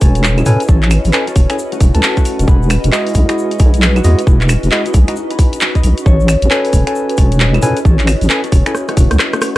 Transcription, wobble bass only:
0.02 0.43 E1 medium
0.46 0.56 A2 loud
0.69 0.99 A1 loud
1.05 1.11 A1 medium
1.36 1.46 E1 loud
1.81 1.91 E1 loud
1.95 2.01 C#2 medium
2.40 2.45 E1 loud
2.48 2.78 E1 loud
2.84 2.90 E1 medium
3.15 3.25 B1 loud
3.60 4.01 B1 medium
4.04 4.15 E2 loud
4.27 4.57 E1 loud
4.63 4.69 E1 medium
4.94 5.04 B1 loud
5.84 5.94 B1 loud
6.06 6.36 A1 loud
6.42 6.48 A1 medium
6.73 6.83 E1 loud
7.18 7.59 E1 medium
7.63 7.73 A2 loud
7.85 8.15 A1 loud
8.22 8.28 A1 loud
8.52 8.62 E1 loud
8.97 9.07 E1 loud
9.11 9.17 C#2 medium

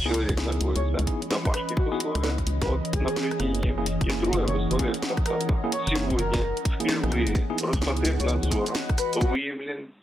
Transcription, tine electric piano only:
0.06 0.13 B3 medium
0.06 0.13 D#4 medium
0.06 0.13 E4 medium
0.06 0.13 G#4 medium
0.37 1.05 B3 medium
0.37 1.05 D#4 medium
0.37 1.05 E4 medium
0.37 1.05 G#4 medium
1.07 1.20 B3 medium
1.07 1.20 D#4 medium
1.07 1.20 E4 medium
1.07 1.20 G#4 medium
1.92 1.99 B3 medium
1.92 1.99 D#4 medium
1.92 1.99 E4 medium
1.92 1.99 G#4 loud
2.23 2.36 B3 medium
2.23 2.36 D#4 medium
2.23 2.36 E4 medium
2.23 2.36 B4 medium
3.40 3.58 A#3 medium
3.40 3.58 C#4 medium
3.40 3.58 E4 medium
3.40 3.58 G#4 medium
3.78 3.85 A#3 medium
3.78 3.85 C#4 medium
3.78 3.85 E4 medium
3.78 3.85 G#4 medium
4.09 4.77 A#3 medium
4.09 4.77 C#4 medium
4.09 4.77 E4 medium
4.09 4.77 G#4 medium
4.79 4.92 A#3 medium
4.79 4.92 C#4 medium
4.79 4.92 E4 medium
4.79 4.92 G#4 medium
5.64 5.71 A#3 medium
5.64 5.71 C#4 medium
5.64 5.71 E4 medium
5.64 5.71 G#4 loud
5.95 6.08 A#3 medium
5.95 6.08 C#4 medium
5.95 6.08 E4 medium
5.95 6.08 C#5 medium
6.80 6.94 A#3 medium
6.80 6.94 C#4 medium
6.80 6.94 E4 medium
6.80 6.94 G#4 medium
7.03 7.34 A#3 medium
7.03 7.34 C#4 medium
7.03 7.34 E4 medium
7.03 7.34 G#4 medium
7.50 7.57 B3 medium
7.50 7.57 D#4 medium
7.50 7.57 E4 medium
7.50 7.57 G#4 medium
7.81 8.49 B3 medium
7.81 8.49 D#4 medium
7.81 8.49 E4 medium
7.81 8.49 G#4 medium
8.51 8.64 B3 medium
8.51 8.64 D#4 medium
8.51 8.64 E4 medium
8.51 8.64 G#4 medium

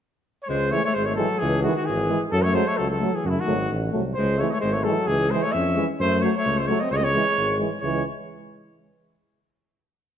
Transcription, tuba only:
0.49 0.74 C#2 medium
0.96 1.21 G#1 medium
1.42 1.67 C#2 loud
1.89 2.13 G#1 medium
2.32 2.58 F#2 loud
2.79 3.04 C#2 medium
3.24 3.37 F#2 medium
3.47 3.68 G#1 medium
3.71 3.91 A1 medium
3.94 4.14 C2 medium
4.17 4.42 C#2 medium
4.63 4.88 G#1 medium
5.08 5.33 C#2 medium
5.54 5.79 F2 medium
5.99 6.25 F#2 loud
6.46 6.71 C#2 medium
6.91 7.16 C#2 medium
7.37 7.62 G#1 medium
7.83 8.04 C#2 medium

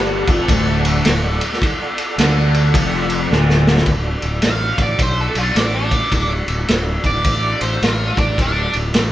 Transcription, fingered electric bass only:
0.00 0.25 G1 medium
0.28 0.47 F1 medium
0.48 1.01 D1 medium
1.07 1.39 D1 medium
2.18 2.71 D2 medium
2.74 3.27 F1 medium
3.30 3.83 D1 medium
3.86 4.14 D1 medium
4.23 4.39 D1 medium
4.44 4.71 A1 medium
4.78 4.94 A1 medium
4.99 5.26 B1 medium
5.35 5.51 B1 medium
5.55 5.99 A1 medium
6.12 6.40 D1 medium
6.48 6.64 D1 medium
6.69 6.96 D1 medium
7.04 7.21 D1 medium
7.25 7.52 A1 medium
7.61 7.77 A1 medium
7.82 8.10 A1 medium
8.18 8.34 A1 medium
8.38 8.66 D1 medium
8.75 8.91 D1 medium
8.95 9.11 A1 medium

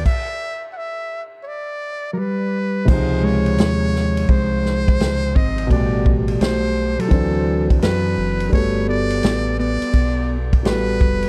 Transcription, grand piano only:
2.85 5.65 C3 medium
2.85 5.66 F3 medium
2.90 5.67 G#3 medium
2.90 5.68 D#4 medium
5.67 7.07 B2 medium
5.67 7.08 A3 medium
5.72 7.09 G3 medium
5.72 7.11 G4 medium
7.08 8.48 E3 medium
7.08 8.49 C4 medium
7.13 8.51 D4 medium
7.13 8.52 F#4 medium
8.50 10.59 G3 medium
8.50 10.60 B3 medium
8.54 10.61 F#4 medium
8.54 10.63 A4 medium
10.63 11.28 G3 medium
10.63 10.73 A3 soft
10.63 11.28 F#4 soft
10.63 11.28 A4 medium
10.71 11.28 B3 soft

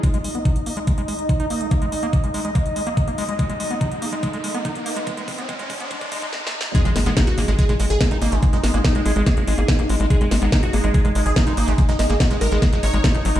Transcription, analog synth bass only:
6.85 6.92 G#1 medium
6.96 7.02 G#1 loud
7.06 7.13 G#1 loud
7.27 7.34 G#1 medium
7.38 7.44 G#1 loud
7.48 7.55 G#1 medium
7.69 7.76 G#1 medium
7.80 7.86 G#1 loud
7.90 7.97 G#1 medium
8.11 8.18 G#1 medium
8.22 8.28 G#1 loud
8.32 8.39 G#1 medium
8.53 8.60 G#1 medium
8.64 8.70 G#1 loud
8.74 8.80 G#1 medium
8.95 9.01 G#1 medium
9.05 9.12 G#1 loud
9.16 9.22 G#1 medium
9.37 9.43 G#1 medium
9.47 9.54 G#1 loud
9.58 9.64 G#1 medium
9.79 9.85 G#1 medium
9.89 9.96 G#1 loud
10.00 10.06 G#1 medium
10.21 10.27 G#1 medium
10.31 10.38 G#1 loud
10.42 10.48 G#1 loud
10.63 10.69 G#1 medium
10.73 10.80 G#1 loud
10.84 10.90 G#1 medium
11.05 11.11 G#1 medium
11.15 11.22 G#1 loud
11.26 11.32 G#1 medium
11.47 11.53 G#1 medium
11.57 11.64 G#1 loud
11.68 11.74 G#1 medium
11.89 11.95 G#1 medium
11.99 12.06 G#1 loud
12.10 12.16 G#1 medium
12.31 12.37 G#1 medium
12.41 12.48 G#1 loud
12.52 12.58 G#1 loud
12.73 12.79 G#1 medium
12.83 12.90 G#1 loud
12.94 13.00 G#1 medium
13.15 13.21 G#1 medium
13.25 13.32 G#1 loud
13.36 13.39 G#1 medium

